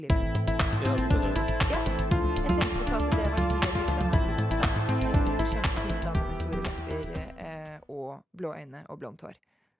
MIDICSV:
0, 0, Header, 1, 6, 480
1, 0, Start_track
1, 0, Key_signature, 0, "minor"
1, 0, Tempo, 504202
1, 92, Time_signature, 4, 2, 24, 8
1, 8301, End_track
2, 0, Start_track
2, 0, Title_t, "Analog synth pad"
2, 0, Program_c, 0, 89
2, 91, Note_on_c, 0, 64, 83
2, 91, Note_on_c, 0, 72, 78
2, 92, Note_on_c, 0, 69, 74
2, 92, Note_on_c, 0, 81, 90
2, 1993, Note_off_c, 0, 64, 0
2, 1993, Note_off_c, 0, 72, 0
2, 1993, Note_off_c, 0, 81, 0
2, 2011, Note_on_c, 0, 65, 84
2, 2011, Note_on_c, 0, 74, 76
2, 2012, Note_on_c, 0, 81, 94
2, 3894, Note_off_c, 0, 69, 0
2, 3913, Note_off_c, 0, 65, 0
2, 3913, Note_off_c, 0, 74, 0
2, 3934, Note_on_c, 0, 64, 85
2, 3934, Note_on_c, 0, 69, 78
2, 3934, Note_on_c, 0, 72, 75
2, 5814, Note_off_c, 0, 81, 0
2, 5834, Note_off_c, 0, 64, 0
2, 5834, Note_off_c, 0, 69, 0
2, 5834, Note_off_c, 0, 72, 0
2, 5853, Note_on_c, 0, 67, 76
2, 5853, Note_on_c, 0, 71, 76
2, 5854, Note_on_c, 0, 64, 85
2, 5854, Note_on_c, 0, 79, 93
2, 7754, Note_off_c, 0, 64, 0
2, 7754, Note_off_c, 0, 67, 0
2, 7754, Note_off_c, 0, 71, 0
2, 7754, Note_off_c, 0, 79, 0
2, 8301, End_track
3, 0, Start_track
3, 0, Title_t, "Electric grand piano"
3, 0, Program_c, 1, 2
3, 92, Note_on_c, 1, 64, 89
3, 342, Note_off_c, 1, 64, 0
3, 453, Note_on_c, 1, 64, 87
3, 702, Note_off_c, 1, 64, 0
3, 812, Note_on_c, 1, 60, 85
3, 979, Note_off_c, 1, 60, 0
3, 1051, Note_on_c, 1, 62, 89
3, 1219, Note_off_c, 1, 62, 0
3, 1292, Note_on_c, 1, 64, 92
3, 1542, Note_off_c, 1, 64, 0
3, 1652, Note_on_c, 1, 64, 88
3, 1902, Note_off_c, 1, 64, 0
3, 2013, Note_on_c, 1, 65, 90
3, 2263, Note_off_c, 1, 65, 0
3, 2373, Note_on_c, 1, 65, 92
3, 2623, Note_off_c, 1, 65, 0
3, 2732, Note_on_c, 1, 62, 84
3, 2899, Note_off_c, 1, 62, 0
3, 2972, Note_on_c, 1, 64, 85
3, 3139, Note_off_c, 1, 64, 0
3, 3211, Note_on_c, 1, 65, 92
3, 3462, Note_off_c, 1, 65, 0
3, 3574, Note_on_c, 1, 65, 91
3, 3823, Note_off_c, 1, 65, 0
3, 3933, Note_on_c, 1, 64, 93
3, 4182, Note_off_c, 1, 64, 0
3, 4293, Note_on_c, 1, 64, 89
3, 4543, Note_off_c, 1, 64, 0
3, 4653, Note_on_c, 1, 60, 82
3, 4819, Note_off_c, 1, 60, 0
3, 4892, Note_on_c, 1, 62, 88
3, 5059, Note_off_c, 1, 62, 0
3, 5133, Note_on_c, 1, 64, 91
3, 5383, Note_off_c, 1, 64, 0
3, 5492, Note_on_c, 1, 64, 90
3, 5742, Note_off_c, 1, 64, 0
3, 5852, Note_on_c, 1, 67, 95
3, 6102, Note_off_c, 1, 67, 0
3, 6213, Note_on_c, 1, 67, 92
3, 6462, Note_off_c, 1, 67, 0
3, 6574, Note_on_c, 1, 64, 85
3, 6740, Note_off_c, 1, 64, 0
3, 6813, Note_on_c, 1, 60, 92
3, 6979, Note_off_c, 1, 60, 0
3, 7053, Note_on_c, 1, 59, 93
3, 7303, Note_off_c, 1, 59, 0
3, 7413, Note_on_c, 1, 59, 93
3, 7663, Note_off_c, 1, 59, 0
3, 8301, End_track
4, 0, Start_track
4, 0, Title_t, "Grand piano"
4, 0, Program_c, 2, 0
4, 93, Note_on_c, 2, 45, 73
4, 93, Note_on_c, 2, 52, 68
4, 93, Note_on_c, 2, 57, 65
4, 93, Note_on_c, 2, 64, 78
4, 94, Note_on_c, 2, 60, 66
4, 1744, Note_off_c, 2, 45, 0
4, 1744, Note_off_c, 2, 52, 0
4, 1744, Note_off_c, 2, 57, 0
4, 1744, Note_off_c, 2, 60, 0
4, 1744, Note_off_c, 2, 64, 0
4, 1773, Note_on_c, 2, 52, 81
4, 1773, Note_on_c, 2, 57, 75
4, 1773, Note_on_c, 2, 60, 77
4, 1773, Note_on_c, 2, 64, 87
4, 1984, Note_off_c, 2, 52, 0
4, 1984, Note_off_c, 2, 57, 0
4, 1984, Note_off_c, 2, 60, 0
4, 1984, Note_off_c, 2, 64, 0
4, 2013, Note_on_c, 2, 53, 72
4, 2013, Note_on_c, 2, 57, 68
4, 2013, Note_on_c, 2, 62, 67
4, 2013, Note_on_c, 2, 65, 82
4, 3664, Note_off_c, 2, 53, 0
4, 3664, Note_off_c, 2, 57, 0
4, 3664, Note_off_c, 2, 62, 0
4, 3664, Note_off_c, 2, 65, 0
4, 3693, Note_on_c, 2, 53, 81
4, 3693, Note_on_c, 2, 57, 76
4, 3693, Note_on_c, 2, 62, 74
4, 3693, Note_on_c, 2, 65, 87
4, 3904, Note_off_c, 2, 53, 0
4, 3904, Note_off_c, 2, 57, 0
4, 3904, Note_off_c, 2, 62, 0
4, 3904, Note_off_c, 2, 65, 0
4, 3934, Note_on_c, 2, 45, 75
4, 3934, Note_on_c, 2, 52, 68
4, 3934, Note_on_c, 2, 57, 71
4, 3934, Note_on_c, 2, 60, 71
4, 3934, Note_on_c, 2, 64, 81
4, 5585, Note_off_c, 2, 45, 0
4, 5585, Note_off_c, 2, 52, 0
4, 5585, Note_off_c, 2, 57, 0
4, 5585, Note_off_c, 2, 60, 0
4, 5585, Note_off_c, 2, 64, 0
4, 5613, Note_on_c, 2, 52, 84
4, 5613, Note_on_c, 2, 57, 76
4, 5613, Note_on_c, 2, 60, 76
4, 5613, Note_on_c, 2, 64, 90
4, 5824, Note_off_c, 2, 52, 0
4, 5824, Note_off_c, 2, 57, 0
4, 5824, Note_off_c, 2, 60, 0
4, 5824, Note_off_c, 2, 64, 0
4, 5853, Note_on_c, 2, 52, 76
4, 5853, Note_on_c, 2, 55, 68
4, 5854, Note_on_c, 2, 59, 69
4, 5854, Note_on_c, 2, 64, 84
4, 7504, Note_off_c, 2, 52, 0
4, 7504, Note_off_c, 2, 55, 0
4, 7504, Note_off_c, 2, 59, 0
4, 7504, Note_off_c, 2, 64, 0
4, 7533, Note_on_c, 2, 52, 82
4, 7533, Note_on_c, 2, 64, 94
4, 7534, Note_on_c, 2, 55, 77
4, 7534, Note_on_c, 2, 59, 75
4, 7744, Note_off_c, 2, 52, 0
4, 7744, Note_off_c, 2, 55, 0
4, 7744, Note_off_c, 2, 59, 0
4, 7744, Note_off_c, 2, 64, 0
4, 8301, End_track
5, 0, Start_track
5, 0, Title_t, "Analog synth bass"
5, 0, Program_c, 3, 38
5, 93, Note_on_c, 3, 33, 98
5, 201, Note_off_c, 3, 33, 0
5, 212, Note_on_c, 3, 33, 74
5, 320, Note_off_c, 3, 33, 0
5, 332, Note_on_c, 3, 45, 91
5, 440, Note_off_c, 3, 45, 0
5, 452, Note_on_c, 3, 33, 76
5, 560, Note_off_c, 3, 33, 0
5, 573, Note_on_c, 3, 33, 94
5, 680, Note_off_c, 3, 33, 0
5, 693, Note_on_c, 3, 45, 78
5, 800, Note_off_c, 3, 45, 0
5, 812, Note_on_c, 3, 45, 93
5, 920, Note_off_c, 3, 45, 0
5, 932, Note_on_c, 3, 33, 80
5, 1040, Note_off_c, 3, 33, 0
5, 1053, Note_on_c, 3, 33, 101
5, 1160, Note_off_c, 3, 33, 0
5, 1172, Note_on_c, 3, 33, 75
5, 1280, Note_off_c, 3, 33, 0
5, 1293, Note_on_c, 3, 33, 92
5, 1401, Note_off_c, 3, 33, 0
5, 1413, Note_on_c, 3, 33, 80
5, 1521, Note_off_c, 3, 33, 0
5, 1533, Note_on_c, 3, 33, 102
5, 1641, Note_off_c, 3, 33, 0
5, 1653, Note_on_c, 3, 33, 74
5, 1761, Note_off_c, 3, 33, 0
5, 1773, Note_on_c, 3, 33, 88
5, 1881, Note_off_c, 3, 33, 0
5, 1893, Note_on_c, 3, 33, 80
5, 2001, Note_off_c, 3, 33, 0
5, 2013, Note_on_c, 3, 38, 97
5, 2120, Note_off_c, 3, 38, 0
5, 2133, Note_on_c, 3, 38, 75
5, 2241, Note_off_c, 3, 38, 0
5, 2253, Note_on_c, 3, 26, 93
5, 2360, Note_off_c, 3, 26, 0
5, 2373, Note_on_c, 3, 38, 78
5, 2481, Note_off_c, 3, 38, 0
5, 2493, Note_on_c, 3, 38, 97
5, 2600, Note_off_c, 3, 38, 0
5, 2612, Note_on_c, 3, 26, 77
5, 2720, Note_off_c, 3, 26, 0
5, 2732, Note_on_c, 3, 26, 94
5, 2840, Note_off_c, 3, 26, 0
5, 2853, Note_on_c, 3, 38, 79
5, 2960, Note_off_c, 3, 38, 0
5, 2973, Note_on_c, 3, 38, 99
5, 3081, Note_off_c, 3, 38, 0
5, 3093, Note_on_c, 3, 38, 77
5, 3200, Note_off_c, 3, 38, 0
5, 3212, Note_on_c, 3, 38, 93
5, 3320, Note_off_c, 3, 38, 0
5, 3333, Note_on_c, 3, 38, 75
5, 3441, Note_off_c, 3, 38, 0
5, 3453, Note_on_c, 3, 38, 104
5, 3561, Note_off_c, 3, 38, 0
5, 3573, Note_on_c, 3, 38, 74
5, 3681, Note_off_c, 3, 38, 0
5, 3693, Note_on_c, 3, 38, 90
5, 3801, Note_off_c, 3, 38, 0
5, 3813, Note_on_c, 3, 38, 78
5, 3921, Note_off_c, 3, 38, 0
5, 3933, Note_on_c, 3, 33, 92
5, 4041, Note_off_c, 3, 33, 0
5, 4054, Note_on_c, 3, 33, 76
5, 4161, Note_off_c, 3, 33, 0
5, 4173, Note_on_c, 3, 45, 93
5, 4281, Note_off_c, 3, 45, 0
5, 4293, Note_on_c, 3, 33, 79
5, 4401, Note_off_c, 3, 33, 0
5, 4413, Note_on_c, 3, 33, 96
5, 4521, Note_off_c, 3, 33, 0
5, 4533, Note_on_c, 3, 45, 76
5, 4641, Note_off_c, 3, 45, 0
5, 4653, Note_on_c, 3, 45, 94
5, 4761, Note_off_c, 3, 45, 0
5, 4774, Note_on_c, 3, 33, 80
5, 4881, Note_off_c, 3, 33, 0
5, 4893, Note_on_c, 3, 33, 102
5, 5001, Note_off_c, 3, 33, 0
5, 5013, Note_on_c, 3, 33, 76
5, 5121, Note_off_c, 3, 33, 0
5, 5133, Note_on_c, 3, 33, 96
5, 5241, Note_off_c, 3, 33, 0
5, 5254, Note_on_c, 3, 33, 78
5, 5361, Note_off_c, 3, 33, 0
5, 5373, Note_on_c, 3, 33, 104
5, 5481, Note_off_c, 3, 33, 0
5, 5493, Note_on_c, 3, 33, 76
5, 5601, Note_off_c, 3, 33, 0
5, 5613, Note_on_c, 3, 33, 91
5, 5721, Note_off_c, 3, 33, 0
5, 5733, Note_on_c, 3, 33, 80
5, 5841, Note_off_c, 3, 33, 0
5, 5854, Note_on_c, 3, 28, 96
5, 5961, Note_off_c, 3, 28, 0
5, 5973, Note_on_c, 3, 28, 77
5, 6080, Note_off_c, 3, 28, 0
5, 6093, Note_on_c, 3, 40, 97
5, 6200, Note_off_c, 3, 40, 0
5, 6213, Note_on_c, 3, 28, 82
5, 6321, Note_off_c, 3, 28, 0
5, 6333, Note_on_c, 3, 28, 101
5, 6441, Note_off_c, 3, 28, 0
5, 6453, Note_on_c, 3, 40, 79
5, 6561, Note_off_c, 3, 40, 0
5, 6574, Note_on_c, 3, 40, 97
5, 6681, Note_off_c, 3, 40, 0
5, 6694, Note_on_c, 3, 28, 82
5, 6801, Note_off_c, 3, 28, 0
5, 6814, Note_on_c, 3, 28, 100
5, 6921, Note_off_c, 3, 28, 0
5, 6933, Note_on_c, 3, 28, 78
5, 7041, Note_off_c, 3, 28, 0
5, 7053, Note_on_c, 3, 28, 94
5, 7161, Note_off_c, 3, 28, 0
5, 7173, Note_on_c, 3, 28, 81
5, 7281, Note_off_c, 3, 28, 0
5, 7293, Note_on_c, 3, 28, 105
5, 7401, Note_off_c, 3, 28, 0
5, 7414, Note_on_c, 3, 28, 75
5, 7521, Note_off_c, 3, 28, 0
5, 7533, Note_on_c, 3, 28, 94
5, 7640, Note_off_c, 3, 28, 0
5, 7653, Note_on_c, 3, 28, 78
5, 7761, Note_off_c, 3, 28, 0
5, 8301, End_track
6, 0, Start_track
6, 0, Title_t, "Drums"
6, 93, Note_on_c, 9, 36, 110
6, 93, Note_on_c, 9, 42, 75
6, 188, Note_off_c, 9, 36, 0
6, 188, Note_off_c, 9, 42, 0
6, 332, Note_on_c, 9, 42, 81
6, 427, Note_off_c, 9, 42, 0
6, 452, Note_on_c, 9, 42, 52
6, 547, Note_off_c, 9, 42, 0
6, 572, Note_on_c, 9, 39, 112
6, 572, Note_on_c, 9, 42, 77
6, 573, Note_on_c, 9, 36, 110
6, 667, Note_off_c, 9, 39, 0
6, 667, Note_off_c, 9, 42, 0
6, 668, Note_off_c, 9, 36, 0
6, 692, Note_on_c, 9, 42, 37
6, 788, Note_off_c, 9, 42, 0
6, 812, Note_on_c, 9, 42, 71
6, 907, Note_off_c, 9, 42, 0
6, 932, Note_on_c, 9, 42, 52
6, 1027, Note_off_c, 9, 42, 0
6, 1051, Note_on_c, 9, 42, 81
6, 1053, Note_on_c, 9, 36, 117
6, 1146, Note_off_c, 9, 42, 0
6, 1148, Note_off_c, 9, 36, 0
6, 1172, Note_on_c, 9, 42, 37
6, 1267, Note_off_c, 9, 42, 0
6, 1292, Note_on_c, 9, 42, 78
6, 1387, Note_off_c, 9, 42, 0
6, 1411, Note_on_c, 9, 42, 55
6, 1506, Note_off_c, 9, 42, 0
6, 1531, Note_on_c, 9, 39, 113
6, 1531, Note_on_c, 9, 42, 76
6, 1533, Note_on_c, 9, 36, 110
6, 1627, Note_off_c, 9, 39, 0
6, 1627, Note_off_c, 9, 42, 0
6, 1628, Note_off_c, 9, 36, 0
6, 1652, Note_on_c, 9, 39, 35
6, 1747, Note_off_c, 9, 39, 0
6, 1772, Note_on_c, 9, 42, 81
6, 1867, Note_off_c, 9, 42, 0
6, 1892, Note_on_c, 9, 42, 54
6, 1987, Note_off_c, 9, 42, 0
6, 2011, Note_on_c, 9, 42, 80
6, 2013, Note_on_c, 9, 36, 117
6, 2106, Note_off_c, 9, 42, 0
6, 2108, Note_off_c, 9, 36, 0
6, 2251, Note_on_c, 9, 42, 83
6, 2346, Note_off_c, 9, 42, 0
6, 2371, Note_on_c, 9, 42, 54
6, 2371, Note_on_c, 9, 63, 73
6, 2467, Note_off_c, 9, 42, 0
6, 2467, Note_off_c, 9, 63, 0
6, 2492, Note_on_c, 9, 39, 118
6, 2492, Note_on_c, 9, 42, 79
6, 2493, Note_on_c, 9, 36, 115
6, 2587, Note_off_c, 9, 39, 0
6, 2587, Note_off_c, 9, 42, 0
6, 2588, Note_off_c, 9, 36, 0
6, 2612, Note_on_c, 9, 42, 35
6, 2707, Note_off_c, 9, 42, 0
6, 2732, Note_on_c, 9, 42, 74
6, 2827, Note_off_c, 9, 42, 0
6, 2852, Note_on_c, 9, 42, 54
6, 2947, Note_off_c, 9, 42, 0
6, 2973, Note_on_c, 9, 36, 121
6, 2973, Note_on_c, 9, 39, 37
6, 2973, Note_on_c, 9, 42, 78
6, 3068, Note_off_c, 9, 36, 0
6, 3068, Note_off_c, 9, 39, 0
6, 3068, Note_off_c, 9, 42, 0
6, 3092, Note_on_c, 9, 42, 37
6, 3187, Note_off_c, 9, 42, 0
6, 3212, Note_on_c, 9, 42, 80
6, 3212, Note_on_c, 9, 63, 71
6, 3308, Note_off_c, 9, 42, 0
6, 3308, Note_off_c, 9, 63, 0
6, 3332, Note_on_c, 9, 42, 53
6, 3427, Note_off_c, 9, 42, 0
6, 3453, Note_on_c, 9, 36, 120
6, 3453, Note_on_c, 9, 39, 123
6, 3453, Note_on_c, 9, 42, 80
6, 3548, Note_off_c, 9, 36, 0
6, 3548, Note_off_c, 9, 39, 0
6, 3548, Note_off_c, 9, 42, 0
6, 3573, Note_on_c, 9, 36, 60
6, 3668, Note_off_c, 9, 36, 0
6, 3693, Note_on_c, 9, 42, 78
6, 3788, Note_off_c, 9, 42, 0
6, 3813, Note_on_c, 9, 42, 55
6, 3813, Note_on_c, 9, 63, 57
6, 3908, Note_off_c, 9, 42, 0
6, 3908, Note_off_c, 9, 63, 0
6, 3933, Note_on_c, 9, 36, 121
6, 3933, Note_on_c, 9, 42, 78
6, 4028, Note_off_c, 9, 36, 0
6, 4028, Note_off_c, 9, 42, 0
6, 4173, Note_on_c, 9, 42, 77
6, 4268, Note_off_c, 9, 42, 0
6, 4294, Note_on_c, 9, 42, 52
6, 4389, Note_off_c, 9, 42, 0
6, 4413, Note_on_c, 9, 36, 120
6, 4413, Note_on_c, 9, 39, 120
6, 4413, Note_on_c, 9, 42, 77
6, 4508, Note_off_c, 9, 36, 0
6, 4508, Note_off_c, 9, 39, 0
6, 4508, Note_off_c, 9, 42, 0
6, 4534, Note_on_c, 9, 42, 36
6, 4629, Note_off_c, 9, 42, 0
6, 4653, Note_on_c, 9, 42, 75
6, 4749, Note_off_c, 9, 42, 0
6, 4773, Note_on_c, 9, 42, 52
6, 4869, Note_off_c, 9, 42, 0
6, 4893, Note_on_c, 9, 36, 122
6, 4893, Note_on_c, 9, 42, 81
6, 4988, Note_off_c, 9, 36, 0
6, 4988, Note_off_c, 9, 42, 0
6, 5013, Note_on_c, 9, 42, 35
6, 5108, Note_off_c, 9, 42, 0
6, 5133, Note_on_c, 9, 42, 80
6, 5228, Note_off_c, 9, 42, 0
6, 5253, Note_on_c, 9, 42, 54
6, 5348, Note_off_c, 9, 42, 0
6, 5372, Note_on_c, 9, 39, 120
6, 5372, Note_on_c, 9, 42, 82
6, 5373, Note_on_c, 9, 36, 119
6, 5467, Note_off_c, 9, 39, 0
6, 5467, Note_off_c, 9, 42, 0
6, 5468, Note_off_c, 9, 36, 0
6, 5493, Note_on_c, 9, 39, 39
6, 5588, Note_off_c, 9, 39, 0
6, 5613, Note_on_c, 9, 42, 79
6, 5708, Note_off_c, 9, 42, 0
6, 5732, Note_on_c, 9, 42, 53
6, 5828, Note_off_c, 9, 42, 0
6, 5853, Note_on_c, 9, 36, 121
6, 5853, Note_on_c, 9, 42, 74
6, 5948, Note_off_c, 9, 36, 0
6, 5948, Note_off_c, 9, 42, 0
6, 6092, Note_on_c, 9, 42, 77
6, 6187, Note_off_c, 9, 42, 0
6, 6212, Note_on_c, 9, 42, 50
6, 6212, Note_on_c, 9, 63, 80
6, 6307, Note_off_c, 9, 42, 0
6, 6307, Note_off_c, 9, 63, 0
6, 6332, Note_on_c, 9, 39, 116
6, 6332, Note_on_c, 9, 42, 74
6, 6333, Note_on_c, 9, 36, 117
6, 6427, Note_off_c, 9, 39, 0
6, 6427, Note_off_c, 9, 42, 0
6, 6428, Note_off_c, 9, 36, 0
6, 6453, Note_on_c, 9, 42, 35
6, 6548, Note_off_c, 9, 42, 0
6, 6573, Note_on_c, 9, 42, 72
6, 6668, Note_off_c, 9, 42, 0
6, 6692, Note_on_c, 9, 42, 49
6, 6788, Note_off_c, 9, 42, 0
6, 6812, Note_on_c, 9, 39, 38
6, 6812, Note_on_c, 9, 42, 79
6, 6813, Note_on_c, 9, 36, 120
6, 6907, Note_off_c, 9, 39, 0
6, 6907, Note_off_c, 9, 42, 0
6, 6909, Note_off_c, 9, 36, 0
6, 6932, Note_on_c, 9, 42, 36
6, 7028, Note_off_c, 9, 42, 0
6, 7052, Note_on_c, 9, 42, 77
6, 7052, Note_on_c, 9, 63, 80
6, 7147, Note_off_c, 9, 42, 0
6, 7147, Note_off_c, 9, 63, 0
6, 7171, Note_on_c, 9, 42, 50
6, 7267, Note_off_c, 9, 42, 0
6, 7292, Note_on_c, 9, 39, 119
6, 7292, Note_on_c, 9, 42, 78
6, 7293, Note_on_c, 9, 36, 124
6, 7387, Note_off_c, 9, 39, 0
6, 7387, Note_off_c, 9, 42, 0
6, 7389, Note_off_c, 9, 36, 0
6, 7414, Note_on_c, 9, 36, 60
6, 7509, Note_off_c, 9, 36, 0
6, 7532, Note_on_c, 9, 42, 75
6, 7627, Note_off_c, 9, 42, 0
6, 7652, Note_on_c, 9, 42, 50
6, 7652, Note_on_c, 9, 63, 61
6, 7747, Note_off_c, 9, 42, 0
6, 7747, Note_off_c, 9, 63, 0
6, 8301, End_track
0, 0, End_of_file